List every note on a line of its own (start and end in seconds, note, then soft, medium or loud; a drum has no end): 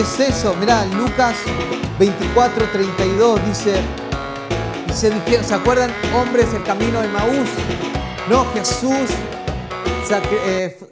0.00 0.25 B2 medium
0.00 0.27 E3 loud
0.00 0.15 F#3 loud
0.00 0.28 G#3 medium
0.00 0.28 C#4 loud
0.00 0.28 E4 loud
0.14 snare soft
0.14 ride medium
0.29 0.47 E1 loud
0.29 1.03 E2 medium
0.29 0.56 E3 loud
0.29 kick loud
0.29 ride medium
0.53 0.69 C#3 loud
0.53 ride medium
0.68 0.86 G#1 loud
0.68 0.90 E3 medium
0.68 0.80 E3 medium
0.68 0.90 G#3 medium
0.68 0.91 C#4 medium
0.68 0.91 E4 medium
0.68 snare loud
0.68 ride medium
0.92 1.09 F#3 loud
0.92 1.07 C#4 medium
0.92 1.06 E4 medium
0.92 muted upright bass stroke medium
0.92 ride medium
1.07 1.25 C#2 loud
1.07 1.81 B2 medium
1.07 1.47 G#3 loud
1.07 kick loud
1.07 ride medium
1.31 1.42 E1 medium
1.31 snare soft
1.31 ride medium
1.45 1.63 E1 medium
1.45 1.67 E3 loud
1.45 1.68 G#3 loud
1.45 1.76 B3 loud
1.45 1.68 C#4 medium
1.45 1.68 E4 loud
1.45 snare medium
1.59 snare medium
1.69 1.84 C#4 soft
1.69 1.83 E4 medium
1.69 muted upright bass stroke medium
1.69 snare loud
1.83 2.01 A1 loud
1.83 2.58 A2 medium
1.83 kick loud
1.83 ride medium
2.06 2.23 E3 medium
2.06 ride medium
2.21 2.40 C#2 loud
2.21 2.58 E3 medium
2.21 2.58 G#3 loud
2.21 2.59 C#4 medium
2.21 2.59 F#4 loud
2.21 snare loud
2.21 ride medium
2.45 muted upright bass stroke medium
2.45 ride medium
2.59 2.77 F#1 loud
2.59 3.33 E2 medium
2.59 2.85 G#3 loud
2.59 kick loud
2.59 snare soft
2.59 ride medium
2.83 2.95 A1 medium
2.83 3.21 F#3 loud
2.83 snare soft
2.83 ride medium
2.98 3.16 A1 loud
2.98 3.20 E3 loud
2.98 3.20 A3 medium
2.98 3.21 C#4 loud
2.98 3.19 F#4 loud
2.98 snare loud
2.98 ride medium
3.21 3.36 C#4 soft
3.21 3.35 F#4 medium
3.21 muted upright bass stroke medium
3.21 snare soft
3.21 ride medium
3.36 3.54 A1 loud
3.36 4.10 A2 medium
3.36 3.61 E3 loud
3.36 kick loud
3.36 ride medium
3.59 3.77 C#3 medium
3.59 muted upright bass stroke medium
3.59 snare soft
3.59 ride medium
3.74 3.92 C#2 medium
3.74 3.97 B2 medium
3.74 4.11 E3 medium
3.74 4.11 A3 medium
3.74 4.11 C#4 medium
3.74 4.12 F#4 medium
3.74 snare loud
3.74 ride medium
3.97 4.12 B2 medium
3.97 muted upright bass stroke medium
3.97 ride medium
4.12 4.30 F#1 loud
4.12 4.86 E2 loud
4.12 4.48 C#3 loud
4.12 kick loud
4.12 ride medium
4.35 4.47 A1 medium
4.35 ride medium
4.50 4.68 A1 medium
4.50 4.79 E3 loud
4.50 4.73 E3 loud
4.50 4.73 A3 loud
4.50 4.73 C#4 loud
4.50 4.72 F#4 loud
4.50 snare loud
4.50 ride medium
4.73 4.89 C#4 soft
4.73 4.88 F#4 medium
4.73 muted upright bass stroke medium
4.73 snare soft
4.73 ride medium
4.88 5.07 E1 loud
4.88 5.62 E2 medium
4.88 5.03 B4 loud
4.88 5.03 E5 loud
4.88 5.04 G#5 loud
4.88 kick loud
4.88 ride medium
5.10 5.51 E3 loud
5.10 5.21 B4 medium
5.10 5.21 E5 medium
5.10 5.22 G#5 medium
5.10 ride medium
5.26 5.45 G#1 loud
5.26 5.49 E3 medium
5.26 5.49 G#3 medium
5.26 5.49 C#4 medium
5.26 5.48 E4 loud
5.26 5.41 B4 medium
5.26 5.42 E5 medium
5.26 5.42 G#5 medium
5.26 snare loud
5.26 ride medium
5.49 5.66 F#3 loud
5.49 5.65 C#4 medium
5.49 5.64 E4 medium
5.49 5.59 B4 medium
5.49 5.59 E5 medium
5.49 5.60 B5 medium
5.49 ride medium
5.64 5.83 C#2 loud
5.64 6.38 B2 medium
5.64 5.88 G#3 loud
5.64 5.78 B4 medium
5.64 5.79 E5 medium
5.64 5.79 G#5 loud
5.64 kick loud
5.64 snare soft
5.64 ride loud
5.87 6.00 E1 medium
5.87 6.43 G#3 loud
5.87 5.97 B4 medium
5.87 5.97 E5 medium
5.87 5.98 G#5 medium
5.87 ride medium
6.03 6.21 E1 loud
6.03 6.26 E3 medium
6.03 6.26 G#3 loud
6.03 6.26 C#4 loud
6.03 6.26 E4 loud
6.03 6.17 B4 medium
6.03 6.17 E5 medium
6.03 6.18 G#5 medium
6.03 snare loud
6.03 ride medium
6.25 6.42 E4 medium
6.25 6.35 B4 medium
6.25 6.36 E5 medium
6.25 6.36 G#5 medium
6.25 ride medium
6.29 6.43 C#4 soft
6.42 6.60 E1 loud
6.42 7.16 E2 medium
6.42 6.66 F#3 medium
6.42 6.56 B4 loud
6.42 6.56 E5 medium
6.42 6.56 G#5 loud
6.42 kick loud
6.42 ride medium
6.65 6.79 E3 medium
6.65 6.74 B4 medium
6.65 6.75 E5 medium
6.65 6.75 G#5 medium
6.65 muted upright bass stroke medium
6.65 snare soft
6.65 ride medium
6.79 6.98 G#1 loud
6.79 7.03 E3 medium
6.79 7.01 G#3 medium
6.79 7.04 G#3 medium
6.79 7.04 C#4 medium
6.79 6.94 B4 medium
6.79 6.94 E5 medium
6.79 6.95 G#5 medium
6.79 snare loud
6.79 ride medium
6.84 7.03 E4 loud
7.03 7.76 G#3 medium
7.03 7.19 C#4 soft
7.03 7.18 E4 medium
7.03 7.12 B4 medium
7.03 7.13 E5 medium
7.03 7.13 G#5 medium
7.03 ride medium
7.17 7.36 C#2 loud
7.17 7.92 B2 medium
7.17 7.31 B4 loud
7.17 7.32 E5 medium
7.17 7.32 G#5 loud
7.17 kick loud
7.17 snare medium
7.32 snare medium
7.40 7.54 E1 medium
7.40 7.50 B4 medium
7.40 7.50 E5 medium
7.40 7.51 B5 medium
7.40 snare medium
7.56 7.75 E1 loud
7.56 7.79 E3 medium
7.56 7.79 G#3 medium
7.56 7.79 C#4 medium
7.56 7.77 E4 loud
7.56 7.70 B4 medium
7.56 7.70 E5 medium
7.56 7.71 G#5 medium
7.56 snare medium
7.69 snare loud
7.78 7.95 C#4 soft
7.78 7.93 E4 medium
7.78 7.88 B4 medium
7.78 7.89 E5 medium
7.78 7.89 B5 medium
7.78 muted upright bass stroke medium
7.82 snare medium
7.93 8.13 B1 loud
7.93 8.68 B2 medium
7.93 8.08 B4 loud
7.93 8.08 D#5 loud
7.93 8.09 F#5 loud
7.93 kick loud
7.93 crash medium
7.93 ride medium
8.17 8.32 F#3 medium
8.17 8.27 B4 medium
8.17 8.27 D#5 medium
8.17 8.27 G#5 medium
8.17 muted upright bass stroke medium
8.17 ride medium
8.31 8.52 D#2 loud
8.31 8.54 D#3 medium
8.31 8.55 G#3 loud
8.31 8.67 B3 loud
8.31 8.55 B3 medium
8.31 8.54 F#4 loud
8.31 8.46 B4 medium
8.31 8.47 D#5 medium
8.31 8.47 F#5 medium
8.31 snare loud
8.31 ride medium
8.55 8.71 B3 medium
8.55 8.70 F#4 medium
8.55 8.65 B4 medium
8.55 8.66 D#5 medium
8.55 8.66 F#5 medium
8.55 muted upright bass stroke medium
8.55 ride medium
8.68 8.79 B3 loud
8.68 8.85 B4 loud
8.68 8.85 D#5 medium
8.68 kick loud
8.68 snare soft
8.68 ride medium
8.72 8.89 A1 loud
8.72 9.45 F#2 medium
8.72 8.86 F#5 loud
8.91 9.28 G#3 medium
8.91 9.03 B4 medium
8.95 9.06 B1 medium
8.95 9.04 D#5 medium
8.95 9.04 F#5 medium
8.95 snare soft
8.95 ride medium
9.09 9.27 B1 medium
9.09 9.32 D#3 medium
9.09 9.32 G#3 medium
9.09 9.32 B3 medium
9.09 9.33 F#4 loud
9.09 9.24 B4 medium
9.09 9.24 D#5 medium
9.09 9.24 F#5 medium
9.09 snare loud
9.09 ride medium
9.32 9.49 B3 soft
9.32 9.48 F#4 medium
9.32 9.42 B4 medium
9.32 9.42 D#5 medium
9.32 9.43 F#5 medium
9.32 muted upright bass stroke medium
9.32 ride medium
9.47 9.65 B1 loud
9.47 10.22 B2 medium
9.47 9.62 B4 loud
9.47 9.62 D#5 loud
9.47 9.63 F#5 loud
9.47 kick loud
9.47 ride medium
9.70 9.86 F#3 loud
9.70 9.80 B4 medium
9.70 9.80 D#5 medium
9.70 9.81 G#5 medium
9.70 muted upright bass stroke medium
9.70 ride medium
9.85 10.04 D#2 medium
9.85 10.08 D#3 medium
9.85 10.08 G#3 medium
9.85 10.08 B3 loud
9.85 10.09 B3 medium
9.85 10.08 F#4 loud
9.85 9.99 B4 medium
9.85 10.00 D#5 medium
9.85 10.00 F#5 medium
9.85 snare loud
9.85 ride medium
10.08 10.23 B3 loud
10.08 10.25 B3 medium
10.08 10.24 F#4 medium
10.08 10.18 B4 medium
10.08 10.19 D#5 medium
10.08 10.19 F#5 medium
10.08 ride medium
10.23 10.42 A1 loud
10.23 10.61 F#2 medium
10.23 10.49 B3 loud
10.23 10.38 B4 loud
10.23 10.38 D#5 medium
10.23 10.39 G#5 loud
10.23 kick loud
10.23 ride medium
10.47 10.59 B1 medium
10.47 10.61 G#3 loud
10.47 10.57 B4 medium
10.47 10.57 D#5 medium
10.47 10.57 F#5 medium
10.47 snare soft
10.47 ride medium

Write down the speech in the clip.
es eso, mirá, Lucas 24, 32 dice, y se dijeron, ¿se acuerdan hombres el camino de Maús? No, Jesús eh,